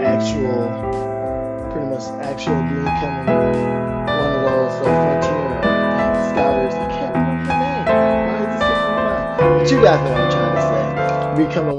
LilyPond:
<<
  \new Staff \with { instrumentName = "Grand piano" } { \time 3/4 \key a \minor \tempo 4 = 78 << { e''2 r4 | \key e \phrygian r8 gis''8 e''4 d''8 c''8 | b'8 c''8 d''8 e''8 gis''8. r16 | r8 gis''8 e''4 d''8 c''8 |
b'8 c''8 d''8 e''8 f''8. r16 | } \\ { r2. | r4 <gis' b'>4. r8 | <e' gis'>4. r8 <b' e''>4 | r4 <a' c''>4. r8 |
f'4. r8 <a' c''>4 | } >> }
  \new Staff \with { instrumentName = "Grand piano" } { \time 3/4 \key a \minor a,8 c'8 g'8 c'8 e'8 c'8 | \key e \phrygian e,4 <b, gis e'>2 | e,4 <gis b e'>2 | e,4 <a c'>2 |
d,4 <f c' d'>2 | }
>>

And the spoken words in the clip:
actual, pretty much actual becoming one of those uh, frontier dang scouters. I can't remember the name. Why is it slipping my mind? But you guys know what I'm trying to say. Becoming